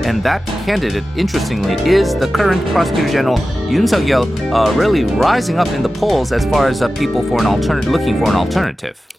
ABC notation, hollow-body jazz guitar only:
X:1
M:4/4
L:1/16
Q:"Swing" 1/4=139
K:Fmix
V:1 name="Hollow-body jazz guitar"
z12 z3 f | =e d c =B _B A G F =E C z6 | z12 z2 [_A,DG]2 | z8 z2 [_A,DG]6 |
z4 [E,A,D]2 z4 [E,A,D]2 z4 |]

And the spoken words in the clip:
And that candidate, interestingly, is the current Prosecutor General Yoon Suk-yeol, uh, really rising up in the polls as far as uh, people for an alternative, looking for an alternative.